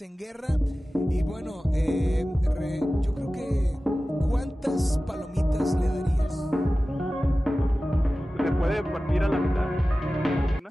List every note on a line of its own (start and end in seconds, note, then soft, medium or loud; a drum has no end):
0.48 0.56 D#3 medium
0.48 kick loud
0.48 closed hi-hat medium
0.61 snare soft
0.72 closed hi-hat medium
0.95 1.17 F#3 medium
0.95 snare loud
0.95 closed hi-hat medium
1.07 kick medium
1.18 1.30 D#3 medium
1.18 closed hi-hat medium
1.31 closed hi-hat soft
1.41 1.49 D#4 medium
1.41 closed hi-hat medium
1.65 1.87 D#3 medium
1.65 kick medium
1.65 closed hi-hat medium
1.88 2.33 F#3 medium
1.88 snare loud
1.88 closed hi-hat medium
2.00 kick medium
2.11 closed hi-hat medium
2.35 kick loud
2.35 open hi-hat medium
2.46 2.54 D#4 medium
2.57 2.80 D#3 medium
2.57 closed hi-hat medium
2.70 closed hi-hat soft
2.81 2.92 F#3 medium
2.81 snare loud
2.81 closed hi-hat medium
2.93 3.01 G#3 medium
2.93 kick medium
3.05 closed hi-hat medium
3.16 3.26 C#3 medium
3.27 3.38 F#3 loud
3.27 closed hi-hat medium
3.40 3.50 C#4 medium
3.50 3.59 C#3 loud
3.50 kick medium
3.50 closed hi-hat medium
3.74 closed hi-hat medium
3.86 3.93 G#3 medium
3.86 snare loud
3.97 closed hi-hat medium
4.09 4.19 D#3 loud
4.20 4.28 D#3 medium
4.20 kick loud
4.20 closed hi-hat medium
4.33 snare soft
4.44 closed hi-hat medium
4.67 4.89 F#3 medium
4.67 snare loud
4.67 closed hi-hat medium
4.79 kick medium
4.90 5.02 D#3 medium
4.90 closed hi-hat medium
5.02 closed hi-hat soft
5.13 5.21 D#4 medium
5.13 closed hi-hat medium
5.37 5.59 D#3 medium
5.37 kick medium
5.37 closed hi-hat medium
5.60 6.05 F#3 medium
5.60 snare loud
5.60 closed hi-hat medium
5.72 kick medium
5.83 closed hi-hat medium
6.07 kick loud
6.07 open hi-hat medium
6.19 6.26 D#4 medium
6.30 6.52 D#3 medium
6.30 closed hi-hat medium
6.42 closed hi-hat soft
6.53 6.64 F#3 medium
6.53 snare loud
6.53 closed hi-hat medium
6.65 6.73 G#3 medium
6.65 kick medium
6.76 closed hi-hat medium
6.88 6.98 C#3 medium
6.99 7.10 F#3 loud
6.99 closed hi-hat medium
7.12 7.22 C#4 medium
7.23 7.31 C#3 loud
7.23 kick medium
7.23 closed hi-hat medium
7.46 snare loud
7.46 closed hi-hat medium
7.58 7.66 G#3 medium
7.58 kick medium
7.69 closed hi-hat medium
7.82 7.91 D#3 loud
7.82 closed hi-hat soft
7.92 10.59 D#2 medium
7.92 10.59 A#2 medium
7.92 8.01 D#3 medium
7.92 10.59 F#3 medium
7.92 10.59 F4 medium
7.92 10.59 C#5 medium
7.92 kick loud
7.92 closed hi-hat medium
8.05 snare soft
8.16 closed hi-hat medium
8.39 8.61 F#3 medium
8.39 snare loud
8.39 closed hi-hat medium
8.52 kick medium
8.62 8.74 D#3 medium
8.62 closed hi-hat medium
8.75 closed hi-hat soft
8.85 8.94 D#4 medium
8.85 closed hi-hat medium
9.09 9.31 D#3 medium
9.09 kick medium
9.09 closed hi-hat medium
9.32 9.78 F#3 medium
9.32 snare loud
9.32 closed hi-hat medium
9.44 kick medium
9.55 closed hi-hat medium
9.79 kick loud
9.79 open hi-hat medium
9.91 9.98 D#4 medium
10.02 10.24 D#3 medium
10.02 closed hi-hat medium
10.14 closed hi-hat soft
10.25 10.36 F#3 medium
10.25 snare loud
10.25 closed hi-hat medium
10.37 10.45 G#3 medium
10.37 kick medium
10.48 closed hi-hat medium